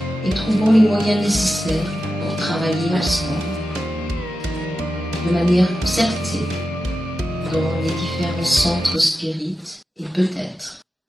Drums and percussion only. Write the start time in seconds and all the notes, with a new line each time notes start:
0.31 kick, ride
0.66 ride
1.00 snare, ride
1.35 kick, snare, ride
1.69 kick, ride
2.03 ride
2.38 snare, ride
2.72 ride
3.07 kick, ride
3.41 ride
3.75 snare, ride
4.10 kick, ride
4.44 kick, ride
4.79 ride
5.13 snare, ride
5.48 ride
5.82 kick, ride
6.16 ride
6.50 snare, ride
6.85 kick, snare, ride
7.19 kick, ride
7.54 ride
7.88 snare, ride
8.23 ride
8.57 kick, ride
8.91 ride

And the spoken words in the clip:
et trouvons les moyens nécessaires pour travailler ensemble, de manière concertée, dans les différents centres spirites, et peut-être